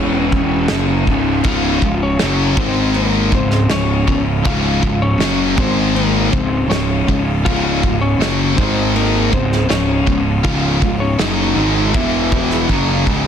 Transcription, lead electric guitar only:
Already playing: C#4 C#5
1.46 F4 F5
2.02 C#4 C#5
2.58 C4 C5
2.95 A#3 A#4
3.34 C4 C5
3.71 C#4 C#5
4.47 F4 F5
5.02 C#4 C#5
5.59 C4 C5
5.95 A#3 A#4
6.32 C4 C5
6.69 C#4 C#5
7.45 F4 F5
8.01 C#4 C#5
8.56 C4 C5
8.95 A#3 A#4
9.34 C4 C5
9.70 C#4 C#5
10.44 F4 F5
11.00 C#4 C#5
11.19 D#4 D#5
11.96 E4 E5

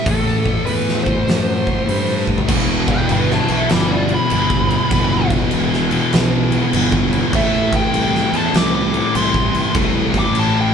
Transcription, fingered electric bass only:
0.06 A1
0.67 E2
1.28 F#2
1.88 G2
2.48 E1
3.10 G1
3.49 B1
3.71 G1
4.31 G1
4.91 G1
5.52 E1
6.13 B1
6.73 G1
7.33 A1
7.94 C2
8.32 E2
8.53 C2
9.15 C2
9.75 C2
10.36 A1

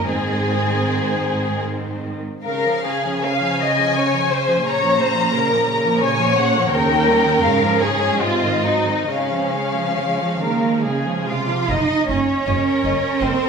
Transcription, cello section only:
0.08 G#2
2.46 C#3
4.66 A#2
6.72 D#2
7.43 G#2
9.09 C#3
9.97 F3
10.41 D#3 A#3
10.85 C#3 G#3
11.28 C3 F4
11.71 D#4
12.10 C#4
13.22 C4

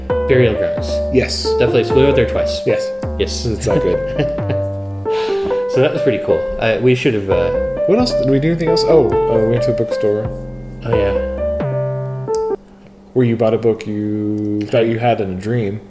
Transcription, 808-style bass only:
0.10 D2
0.32 A2
0.43 D2
0.77 D2
1.68 A2
1.90 D2
3.03 D2
3.71 G1
4.16 A1
4.38 G2
7.31 F1
7.54 C2
7.65 F1
7.99 F1
8.89 C2
9.12 F1
10.25 F1
10.92 C2
11.37 D2
11.60 C3

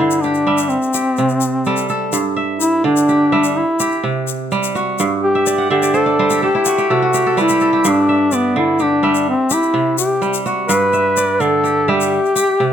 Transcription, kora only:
Already playing: G2 A4 C5 E5
0.00 D3
0.24 G4
0.47 G3 E5
0.94 G4
1.18 C3
1.66 G3 A4
1.90 A4
2.13 G2
2.36 E5
2.84 D3
3.09 G4
3.32 G3 E5
3.80 G4
4.04 C3
4.52 G3
4.75 F#4
5.00 G2
5.35 E5
5.47 D5
5.58 F#5
5.70 D3 E5
5.83 D5
5.94 C5
6.06 D5
6.19 G3 C5
6.30 G4
6.43 A4
6.55 E4
6.66 F#4
6.78 G4
6.90 C3 A4
7.02 F#4
7.14 G4
7.27 A4
7.37 G3 B4
7.50 G4
7.61 A4
7.73 G4
7.85 G2
8.09 E5
8.32 D5
8.56 D3
8.80 G4
9.03 G3 E5
9.51 G4
9.74 C3
10.22 G3
10.46 F#4
10.69 G2
10.93 E5
11.17 D5
11.40 D3
11.64 G4
11.88 G3 E5
12.36 G4
12.60 C3

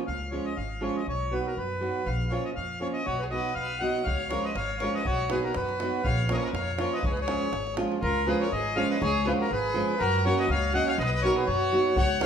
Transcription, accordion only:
0.07 F5
0.31 C#5
0.45 D#5
0.56 F5
0.82 C#5
0.97 D#5
1.09 C#5
1.32 B4
1.47 A#4
1.57 B4
2.06 F5
2.31 C#5
2.45 D#5
2.56 F5
2.81 C#5
2.93 D#5
3.06 C#5
3.19 B4
3.31 D#5
3.55 F5
3.79 F#5
4.04 F5
4.30 C#5
4.45 D#5
4.56 F5
4.80 C#5
4.95 D#5
5.06 C#5
5.30 B4
5.44 A#4
5.55 B4
6.04 F5
6.29 C#5 D#5
6.36 C#5
6.44 D#5
6.54 F5
6.80 C#5
6.93 D#5
7.05 C#5
7.12 B4
7.21 C#5
8.03 A#4
8.27 B4
8.40 C#5
8.52 D#5
8.76 F5
8.91 D#5
9.02 C#5
9.26 B4
9.41 A#4
9.52 B4
9.99 A#4
10.25 C#5
10.40 D#5
10.51 F5
10.74 F#5
10.88 F5
10.99 D#5
11.04 D#5
11.11 D#5
11.22 C#5
11.37 B4
11.46 C#5
11.97 F#5

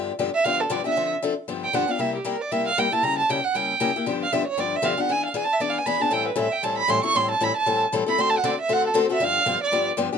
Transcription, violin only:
0.34 E5
0.44 F5
0.60 A4
0.71 D5
0.87 E5
1.64 G5
1.74 F#5
1.91 F5
2.00 E5
2.16 G4
2.26 A#4
2.41 D5
2.52 E5
2.67 F5
2.78 G5
2.92 A5
3.03 A#5
3.19 A5
3.30 G5
3.44 F#5
3.55 G5
4.23 F5
4.32 E5
4.48 C#5
4.60 D5
4.76 E5
4.85 F5
5.00 F#5
5.12 G#5
5.25 F5
5.36 G#5
5.44 A5
5.53 E5
5.61 D5
5.69 F5
5.78 G#5
5.86 B5
6.01 A5
6.13 G5
6.27 B4
6.38 E5
6.52 G5
6.63 A5
6.78 B5
6.89 C6
7.04 C#6
7.16 C6
7.31 A5
7.43 B5
7.57 A5
8.09 B5
8.20 C6
8.30 A5
8.37 F#5
8.45 D5
8.61 E5
8.72 F#5
8.87 A4
8.98 C5
9.13 E5
9.23 F5
9.63 D5

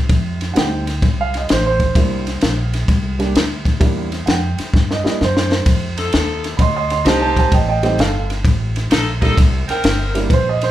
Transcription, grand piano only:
0.54 G3 A3 C4 D#4 F#5
0.58 G5
1.21 F5
1.37 D#5
1.52 C5
1.66 C5
1.95 G3 A#3 D4 E4
3.19 G3 A#3 D4 G4
3.80 G3 A#3 D4 E4
4.26 F#5
4.30 G5
4.92 D#5
5.04 G3 A#3 D4 E4 D#5
5.24 C5
5.38 C5
6.57 D#5 B5
6.62 C6
6.76 D#5 C6
6.91 D#5 C6
7.05 G3 A3 C4 D#4 C5 A5
7.22 C5 A5
7.38 C5 A5
7.53 D#5 G5
7.68 D#5 G5
7.83 G3 A3 C4 D#4 D#5 G5
8.00 A4 F5
9.22 G3 A#3 D4 E4
9.70 G5
10.14 G3 A#3 D4 E4
10.29 B4
10.33 C5
10.49 D#5
10.63 C5

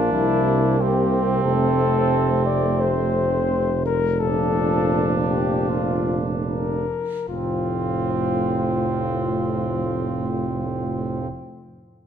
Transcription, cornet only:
Already playing: F4
0.13 E4
0.79 G4
1.44 A4
2.46 D5
2.80 C5
3.86 A#4
4.20 A4
5.29 G4
5.69 F4
6.47 A#4
7.29 F4

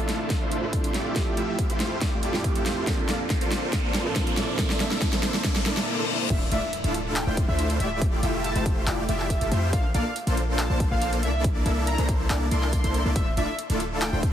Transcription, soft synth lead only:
6.30 E5
6.52 E5
7.16 G5
7.48 E5
7.80 E5
8.44 A5
9.09 E5
9.73 F5
9.94 F5
10.59 A5
10.91 F5
11.23 E5
11.87 A#5
12.52 C6
13.16 E5
13.37 E5
14.01 G5

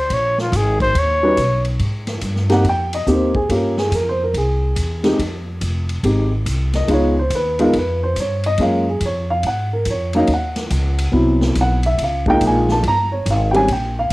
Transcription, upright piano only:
1.23 G3 C#4 D#4 F#4 B4
2.49 A#3 C4 D#4 G4 F#5
2.69 G5
2.95 D#5
3.07 A#3 C4 D#4 G4
3.12 C5
3.36 G#4
3.49 A#3 C#4 F4 G4 A4
3.53 A#4
3.79 G#4
3.95 A#4
4.09 C5
4.24 A#4
4.38 G#4
5.03 G#3 C4 D#4 G4
6.04 G#3 C4 D#4 G4
6.75 D#5
6.88 G#3 B3 D#4 F4
6.93 C#5
7.19 C5
7.35 B4
7.59 G#3 B3 D#4 F4 A#4
7.78 B4
8.03 C5
8.20 C#5
8.46 D#5
8.60 G#3 A#3 C#4 F4 F5
8.89 G#4
9.05 C#5
9.30 F5
9.47 F#5
9.73 A#4
9.90 C#5
10.14 F#3 A#3 C#4 D#4 F5
10.34 F#5
11.11 F#3 B3 C4 E4
11.61 F#5
11.86 E5
12.03 F5
12.27 G#3 A#3 D#4 F4 G5
12.47 G#5
12.72 A5
12.88 A#5
13.12 C#5
13.30 F5
13.51 G3 C4 C#4 G4 G5
13.56 G#5
13.72 G5
13.99 F5

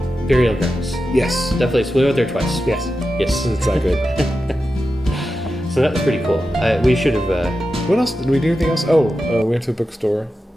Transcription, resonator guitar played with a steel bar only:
Already playing: A4
0.33 C5
0.93 A#4
1.23 C5
1.65 A#4
2.42 A#4
2.72 C5
3.01 D5
3.32 C5
3.62 C5
3.92 D5
4.04 E5
5.95 D5
6.24 D#5
6.54 F5
6.85 D5
7.15 C5
7.45 A#4
7.60 A#4
8.64 C5
9.19 D5

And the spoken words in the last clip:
Burial grounds. Yes, Definitely. place. We went there twice. yes, Yes. it's that good. So that was pretty cool. Uh, we should have. Uh, what else? Did we do anything else? Oh, uh, we went to a bookstore